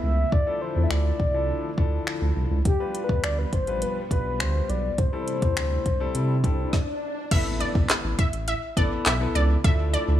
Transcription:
0.00 0.25 C#2 medium
0.00 0.24 A3 medium
0.00 2.61 A3 medium
0.00 0.24 B3 medium
0.00 0.30 B3 medium
0.00 0.24 E4 medium
0.00 2.61 E4 medium
0.00 0.24 B4 medium
0.00 0.34 E5 loud
0.32 0.43 D2 loud
0.32 2.63 D3 medium
0.32 4.94 F3 medium
0.32 0.63 D5 loud
0.32 kick loud
0.47 1.14 F3 medium
0.47 1.14 D4 medium
0.47 1.15 E4 medium
0.47 1.15 A4 medium
0.61 0.83 C5 medium
0.76 0.87 E2 medium
0.84 0.92 E5 medium
0.90 1.12 D2 loud
0.90 2.36 D5 medium
0.90 finger snap loud
1.20 1.52 C2 medium
1.20 kick medium
1.34 1.68 F3 medium
1.34 1.68 D4 medium
1.34 1.68 E4 medium
1.34 1.68 A4 medium
1.78 1.99 D2 medium
1.78 2.57 F3 medium
1.78 2.57 D4 medium
1.78 2.57 E4 medium
1.78 2.57 A4 medium
1.78 kick medium
2.07 finger snap loud
2.22 2.32 D2 loud
2.36 2.47 C2 medium
2.51 2.61 C#2 loud
2.65 2.76 D2 loud
2.65 6.69 G3 medium
2.65 4.96 B3 medium
2.65 3.06 G4 loud
2.65 kick loud
2.65 closed hi-hat medium
2.80 3.47 G3 medium
2.80 3.48 D4 medium
2.80 3.48 F4 medium
2.80 3.48 B4 medium
2.95 closed hi-hat medium
3.04 3.25 B4 loud
3.09 3.20 F2 medium
3.09 kick loud
3.24 3.45 D2 loud
3.24 3.40 D5 loud
3.24 finger snap loud
3.24 closed hi-hat medium
3.39 3.54 B4 medium
3.53 3.85 A1 medium
3.53 3.84 C5 loud
3.53 kick medium
3.53 closed hi-hat medium
3.67 4.01 G3 medium
3.67 4.01 D4 medium
3.67 4.01 F4 medium
3.67 4.01 B4 medium
3.67 closed hi-hat medium
3.82 4.11 B4 loud
3.82 closed hi-hat loud
4.11 4.42 B1 medium
4.11 4.90 G3 medium
4.11 4.90 D4 medium
4.11 4.90 F4 medium
4.11 4.90 B4 medium
4.11 4.42 B4 medium
4.11 kick medium
4.11 closed hi-hat medium
4.40 4.61 D2 loud
4.40 4.71 C5 loud
4.40 finger snap loud
4.40 closed hi-hat medium
4.69 4.91 B1 medium
4.69 5.00 D5 loud
4.69 closed hi-hat medium
4.98 5.09 C2 loud
4.98 6.71 C3 medium
4.98 6.71 A3 medium
4.98 6.71 E4 medium
4.98 7.02 C5 loud
4.98 kick loud
4.98 closed hi-hat medium
4.98 swell medium
5.13 5.80 G3 medium
5.13 5.80 C4 medium
5.13 5.81 E4 medium
5.13 5.81 A4 medium
5.28 closed hi-hat medium
5.42 5.53 E2 medium
5.42 kick loud
5.42 closed hi-hat medium
5.57 5.78 D2 medium
5.57 finger snap loud
5.57 closed hi-hat medium
5.86 6.07 C2 medium
5.86 kick medium
5.86 closed hi-hat medium
6.00 6.34 G3 medium
6.00 6.34 C4 medium
6.00 6.34 E4 medium
6.00 6.34 A4 loud
6.15 6.45 C3 loud
6.15 closed hi-hat loud
6.44 6.65 C2 medium
6.44 6.73 G3 medium
6.44 6.73 C4 medium
6.44 6.73 E4 medium
6.44 6.73 A4 medium
6.44 kick medium
6.44 closed hi-hat medium
6.73 kick loud
6.73 snare medium
7.31 7.63 A1 loud
7.31 8.21 B3 medium
7.31 8.22 E4 medium
7.31 8.22 A4 medium
7.31 7.52 E5 loud
7.31 kick loud
7.31 closed hi-hat medium
7.31 crash loud
7.31 impact medium
7.60 7.81 D5 medium
7.60 closed hi-hat medium
7.75 7.86 B1 medium
7.75 kick loud
7.89 snare loud
7.89 clap loud
7.89 closed hi-hat loud
8.04 8.15 A1 loud
8.19 8.40 E5 medium
8.19 kick loud
8.19 closed hi-hat medium
8.33 8.54 A1 medium
8.33 closed hi-hat medium
8.48 8.69 E5 medium
8.48 closed hi-hat loud
8.77 8.98 A1 medium
8.77 9.11 B3 medium
8.77 9.11 E4 medium
8.77 9.11 A4 loud
8.77 8.87 D5 medium
8.77 kick loud
8.77 closed hi-hat medium
9.06 9.27 B1 loud
9.06 9.17 E5 medium
9.06 snare medium
9.06 clap loud
9.06 closed hi-hat medium
9.20 9.54 B3 medium
9.20 9.55 E4 medium
9.20 9.55 A4 medium
9.35 9.57 C#2 medium
9.35 9.46 D5 medium
9.35 closed hi-hat medium
9.64 9.96 D2 loud
9.64 10.20 F3 medium
9.64 10.20 A3 medium
9.64 10.20 D4 medium
9.64 10.20 E4 medium
9.64 10.20 A4 medium
9.64 9.85 E5 loud
9.64 kick loud
9.64 closed hi-hat medium
9.93 10.14 D5 medium
9.93 closed hi-hat medium
10.08 10.19 D2 loud

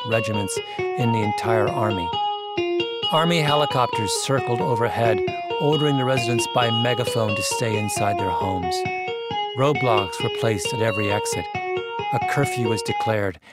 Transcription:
0.00 0.11 B4 medium
0.12 0.34 C#5 medium
0.34 0.56 A#4 medium
0.57 0.78 G#4 medium
0.79 1.01 F#4 medium
1.01 1.23 A#4 medium
1.23 1.45 G#4 medium
1.45 1.67 F#4 medium
1.67 1.90 F4 medium
1.91 2.13 A#4 medium
2.13 2.55 G#4 medium
2.58 2.80 F4 medium
2.80 3.02 A#4 medium
3.03 3.45 G#4 medium
3.48 3.70 G#4 loud
3.71 3.93 B4 medium
3.93 4.16 A#4 medium
4.16 4.38 G#4 medium
4.38 4.60 F#4 medium
4.61 4.83 A#4 medium
4.83 5.06 G#4 medium
5.05 5.27 F#4 medium
5.28 5.50 F4 loud
5.50 5.72 A#4 medium
5.73 6.15 G#4 medium
6.17 6.40 F4 medium
6.39 6.61 A#4 medium
6.62 7.04 G#4 medium
7.07 7.29 B4 medium
7.29 7.51 C#5 medium
7.51 7.74 A#4 medium
7.74 7.96 G#4 medium
7.97 8.19 F4 medium
8.19 8.41 A#4 medium
8.41 8.62 G#4 medium
8.63 8.84 F#4 medium
8.85 9.08 F#4 loud
9.08 9.31 A#4 medium
9.31 9.73 G#4 medium
9.75 9.98 F#4 medium
9.97 10.20 A#4 medium
10.20 10.62 G#4 medium
10.65 10.87 A#4 loud
10.88 11.10 C#5 medium
11.10 11.32 A#4 medium
11.32 11.54 G#4 medium
11.55 11.77 F#4 medium
11.77 11.99 A#4 medium
11.99 12.21 G#4 medium
12.22 12.42 F#4 medium
12.43 12.66 F#4 loud
12.65 12.88 A#4 medium
12.88 13.13 G#4 medium

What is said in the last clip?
regiments in the entire army. Army helicopters circled overhead, ordering the residents by megaphone to stay inside their homes. Roadblocks were placed at every exit. A curfew was declared,